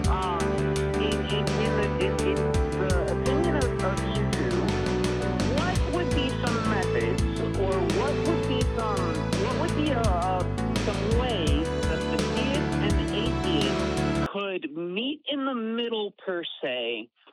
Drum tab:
HH |xxxxxxxxxxxxxxxx|xxxxxxxxxxxxxxxx|xxxxxxxxxxxxxxxx|xxxxxxxxxxxxxxxx|
SD |--------o-------|--------ooooo-oo|----o-------o---|----o-------o---|
BD |o-------------o-|o---o-----------|o-o-----o-------|o-------o-----o-|

HH |xxxxxxxxxxxxxxxx|
SD |----o-------o---|
BD |o-o-----o-------|